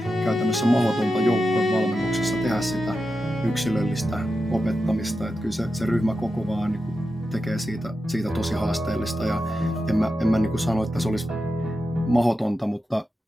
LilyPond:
<<
  \new Staff \with { instrumentName = "Cello" } { \time 4/4 \key e \major \tempo 4 = 60 fis'8 gis'8 fis'4 e'8 dis'8 cis'8 b8 | a4 gis2~ gis8 r8 | r1 | }
  \new Staff \with { instrumentName = "Harp" } { \time 4/4 \key e \major << { r1 | r1 | b'16 dis''16 cis''16 dis''16 cis''16 e''16 dis''16 cis''16 b'4 e''4 | } \\ { r1 | r1 | <e' gis'>2 <e' gis'>4 <gis' b'>4 | } >> }
  \new Staff \with { instrumentName = "Harp" } { \clef bass \time 4/4 \key e \major a,16 fis16 cis'16 fis16 cis'16 fis16 cis'16 fis16 b,,16 gis16 b16 gis16 b,,16 dis16 b16 dis16 | e,16 e16 b16 e16 b16 e16 b,16 e16 b,16 e16 b16 e16 b16 e16 b,16 e16 | \tuplet 3/2 { e,8 <e gis b>8 <e gis b>8 <e gis b>8 <e gis b>8 <e gis b>8 b,8 <e gis b>8 <e gis b>8 <e gis b>8 <e gis b>8 <e gis b>8 } | }
>>